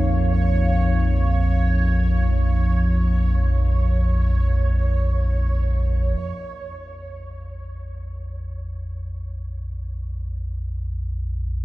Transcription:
0, 0, Header, 1, 4, 480
1, 0, Start_track
1, 0, Key_signature, -5, "minor"
1, 0, Tempo, 500000
1, 11180, End_track
2, 0, Start_track
2, 0, Title_t, "Synth texture"
2, 0, Program_c, 0, 99
2, 0, Note_on_c, 0, 73, 74
2, 5944, Note_off_c, 0, 73, 0
2, 11180, End_track
3, 0, Start_track
3, 0, Title_t, "Analog synth pad"
3, 0, Program_c, 1, 89
3, 0, Note_on_c, 1, 58, 67
3, 0, Note_on_c, 1, 63, 67
3, 0, Note_on_c, 1, 70, 79
3, 0, Note_on_c, 1, 77, 77
3, 5923, Note_off_c, 1, 77, 0
3, 5925, Note_off_c, 1, 70, 0
3, 5935, Note_off_c, 1, 58, 0
3, 5936, Note_off_c, 1, 63, 0
3, 11180, End_track
4, 0, Start_track
4, 0, Title_t, "Synth drone"
4, 0, Program_c, 2, 95
4, 0, Note_on_c, 2, 34, 67
4, 0, Note_on_c, 2, 41, 66
4, 5910, Note_off_c, 2, 41, 0
4, 5914, Note_off_c, 2, 34, 0
4, 5922, Note_on_c, 2, 41, 69
4, 5926, Note_on_c, 2, 34, 73
4, 11180, Note_off_c, 2, 34, 0
4, 11180, Note_off_c, 2, 41, 0
4, 11180, End_track
0, 0, End_of_file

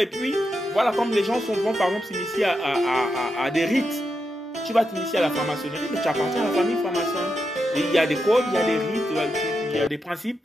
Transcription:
0, 0, Header, 1, 2, 480
1, 0, Start_track
1, 0, Tempo, 802139
1, 1275, Time_signature, 3, 2, 24, 8
1, 5907, End_track
2, 0, Start_track
2, 0, Title_t, "Harpsichord"
2, 0, Program_c, 0, 6
2, 78, Note_on_c, 0, 69, 59
2, 192, Note_off_c, 0, 69, 0
2, 195, Note_on_c, 0, 67, 63
2, 311, Note_off_c, 0, 67, 0
2, 313, Note_on_c, 0, 65, 63
2, 464, Note_off_c, 0, 65, 0
2, 553, Note_on_c, 0, 67, 61
2, 671, Note_on_c, 0, 69, 63
2, 672, Note_off_c, 0, 67, 0
2, 790, Note_off_c, 0, 69, 0
2, 799, Note_on_c, 0, 64, 65
2, 914, Note_off_c, 0, 64, 0
2, 918, Note_on_c, 0, 67, 67
2, 1033, Note_off_c, 0, 67, 0
2, 1042, Note_on_c, 0, 70, 65
2, 1188, Note_off_c, 0, 70, 0
2, 1276, Note_on_c, 0, 69, 75
2, 1392, Note_off_c, 0, 69, 0
2, 1400, Note_on_c, 0, 67, 67
2, 1547, Note_off_c, 0, 67, 0
2, 1641, Note_on_c, 0, 65, 70
2, 1754, Note_off_c, 0, 65, 0
2, 1762, Note_on_c, 0, 67, 73
2, 1874, Note_off_c, 0, 67, 0
2, 1885, Note_on_c, 0, 65, 65
2, 2030, Note_off_c, 0, 65, 0
2, 2122, Note_on_c, 0, 64, 70
2, 2234, Note_off_c, 0, 64, 0
2, 2243, Note_on_c, 0, 62, 67
2, 2705, Note_off_c, 0, 62, 0
2, 2721, Note_on_c, 0, 64, 69
2, 2957, Note_off_c, 0, 64, 0
2, 2964, Note_on_c, 0, 64, 69
2, 3077, Note_off_c, 0, 64, 0
2, 3086, Note_on_c, 0, 62, 74
2, 3198, Note_off_c, 0, 62, 0
2, 3202, Note_on_c, 0, 60, 75
2, 3203, Note_on_c, 0, 69, 68
2, 3349, Note_off_c, 0, 60, 0
2, 3442, Note_on_c, 0, 62, 76
2, 3556, Note_off_c, 0, 62, 0
2, 3563, Note_on_c, 0, 64, 76
2, 3666, Note_off_c, 0, 69, 0
2, 3677, Note_off_c, 0, 64, 0
2, 3678, Note_on_c, 0, 59, 79
2, 3678, Note_on_c, 0, 67, 64
2, 3794, Note_off_c, 0, 59, 0
2, 3805, Note_on_c, 0, 62, 78
2, 3913, Note_on_c, 0, 65, 74
2, 3918, Note_off_c, 0, 62, 0
2, 4064, Note_off_c, 0, 65, 0
2, 4146, Note_off_c, 0, 67, 0
2, 4156, Note_on_c, 0, 68, 67
2, 4157, Note_on_c, 0, 64, 89
2, 4275, Note_off_c, 0, 64, 0
2, 4281, Note_on_c, 0, 62, 77
2, 4306, Note_off_c, 0, 68, 0
2, 4405, Note_on_c, 0, 69, 65
2, 4429, Note_off_c, 0, 62, 0
2, 4522, Note_on_c, 0, 60, 78
2, 4551, Note_off_c, 0, 69, 0
2, 4636, Note_off_c, 0, 60, 0
2, 4639, Note_on_c, 0, 71, 70
2, 4640, Note_on_c, 0, 62, 85
2, 4754, Note_off_c, 0, 62, 0
2, 4760, Note_on_c, 0, 60, 82
2, 4786, Note_off_c, 0, 71, 0
2, 4878, Note_on_c, 0, 68, 66
2, 4906, Note_off_c, 0, 60, 0
2, 4999, Note_on_c, 0, 59, 83
2, 5025, Note_off_c, 0, 68, 0
2, 5112, Note_off_c, 0, 59, 0
2, 5114, Note_on_c, 0, 57, 82
2, 5115, Note_on_c, 0, 69, 70
2, 5262, Note_off_c, 0, 69, 0
2, 5354, Note_on_c, 0, 67, 67
2, 5468, Note_off_c, 0, 67, 0
2, 5478, Note_on_c, 0, 65, 67
2, 5576, Note_off_c, 0, 57, 0
2, 5590, Note_off_c, 0, 65, 0
2, 5590, Note_on_c, 0, 57, 74
2, 5591, Note_on_c, 0, 69, 74
2, 5827, Note_on_c, 0, 45, 77
2, 5907, Note_off_c, 0, 45, 0
2, 5907, Note_off_c, 0, 57, 0
2, 5907, Note_off_c, 0, 69, 0
2, 5907, End_track
0, 0, End_of_file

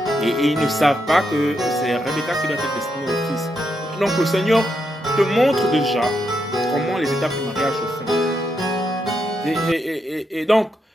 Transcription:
0, 0, Header, 1, 2, 480
1, 0, Start_track
1, 0, Key_signature, 4, "minor"
1, 0, Tempo, 1000000
1, 23, Time_signature, 4, 2, 24, 8
1, 4666, End_track
2, 0, Start_track
2, 0, Title_t, "Harpsichord"
2, 0, Program_c, 0, 6
2, 27, Note_on_c, 0, 49, 43
2, 30, Note_on_c, 0, 64, 62
2, 220, Note_off_c, 0, 49, 0
2, 269, Note_off_c, 0, 64, 0
2, 269, Note_on_c, 0, 76, 60
2, 270, Note_on_c, 0, 45, 40
2, 462, Note_off_c, 0, 45, 0
2, 511, Note_off_c, 0, 76, 0
2, 516, Note_on_c, 0, 44, 42
2, 518, Note_on_c, 0, 75, 66
2, 708, Note_off_c, 0, 44, 0
2, 756, Note_on_c, 0, 47, 47
2, 757, Note_off_c, 0, 75, 0
2, 762, Note_on_c, 0, 73, 62
2, 949, Note_off_c, 0, 47, 0
2, 992, Note_on_c, 0, 51, 46
2, 994, Note_on_c, 0, 63, 30
2, 996, Note_on_c, 0, 72, 67
2, 1000, Note_off_c, 0, 73, 0
2, 1115, Note_off_c, 0, 72, 0
2, 1119, Note_on_c, 0, 75, 69
2, 1184, Note_off_c, 0, 51, 0
2, 1235, Note_off_c, 0, 75, 0
2, 1237, Note_on_c, 0, 49, 44
2, 1242, Note_on_c, 0, 72, 75
2, 1426, Note_off_c, 0, 49, 0
2, 1472, Note_on_c, 0, 52, 43
2, 1475, Note_on_c, 0, 68, 57
2, 1476, Note_off_c, 0, 72, 0
2, 1665, Note_off_c, 0, 52, 0
2, 1678, Note_off_c, 0, 68, 0
2, 1710, Note_on_c, 0, 51, 42
2, 1710, Note_on_c, 0, 72, 64
2, 1903, Note_off_c, 0, 51, 0
2, 1915, Note_off_c, 0, 72, 0
2, 1932, Note_off_c, 0, 63, 0
2, 1950, Note_on_c, 0, 52, 45
2, 1950, Note_on_c, 0, 61, 29
2, 1952, Note_on_c, 0, 73, 69
2, 2140, Note_off_c, 0, 52, 0
2, 2153, Note_off_c, 0, 73, 0
2, 2181, Note_on_c, 0, 51, 38
2, 2184, Note_on_c, 0, 71, 71
2, 2372, Note_off_c, 0, 51, 0
2, 2386, Note_off_c, 0, 71, 0
2, 2421, Note_on_c, 0, 49, 47
2, 2422, Note_on_c, 0, 69, 62
2, 2609, Note_off_c, 0, 49, 0
2, 2622, Note_off_c, 0, 69, 0
2, 2651, Note_on_c, 0, 47, 47
2, 2655, Note_on_c, 0, 68, 65
2, 2843, Note_off_c, 0, 47, 0
2, 2858, Note_off_c, 0, 68, 0
2, 2891, Note_on_c, 0, 44, 44
2, 2891, Note_on_c, 0, 71, 68
2, 3014, Note_off_c, 0, 71, 0
2, 3016, Note_on_c, 0, 69, 48
2, 3087, Note_off_c, 0, 44, 0
2, 3131, Note_on_c, 0, 47, 48
2, 3136, Note_on_c, 0, 68, 62
2, 3138, Note_off_c, 0, 69, 0
2, 3332, Note_off_c, 0, 47, 0
2, 3347, Note_off_c, 0, 68, 0
2, 3381, Note_on_c, 0, 49, 37
2, 3384, Note_on_c, 0, 73, 64
2, 3506, Note_on_c, 0, 71, 80
2, 3508, Note_off_c, 0, 73, 0
2, 3578, Note_off_c, 0, 49, 0
2, 3627, Note_on_c, 0, 69, 59
2, 3628, Note_off_c, 0, 71, 0
2, 3628, Note_on_c, 0, 51, 38
2, 3821, Note_off_c, 0, 51, 0
2, 3833, Note_off_c, 0, 69, 0
2, 3850, Note_off_c, 0, 61, 0
2, 3874, Note_on_c, 0, 52, 50
2, 3875, Note_on_c, 0, 59, 34
2, 3878, Note_on_c, 0, 68, 70
2, 4064, Note_off_c, 0, 52, 0
2, 4114, Note_off_c, 0, 68, 0
2, 4117, Note_on_c, 0, 54, 45
2, 4121, Note_on_c, 0, 80, 71
2, 4305, Note_off_c, 0, 54, 0
2, 4319, Note_off_c, 0, 80, 0
2, 4350, Note_on_c, 0, 56, 43
2, 4354, Note_on_c, 0, 78, 73
2, 4540, Note_off_c, 0, 56, 0
2, 4585, Note_on_c, 0, 52, 47
2, 4588, Note_on_c, 0, 76, 72
2, 4589, Note_off_c, 0, 78, 0
2, 4666, Note_off_c, 0, 52, 0
2, 4666, Note_off_c, 0, 59, 0
2, 4666, Note_off_c, 0, 76, 0
2, 4666, End_track
0, 0, End_of_file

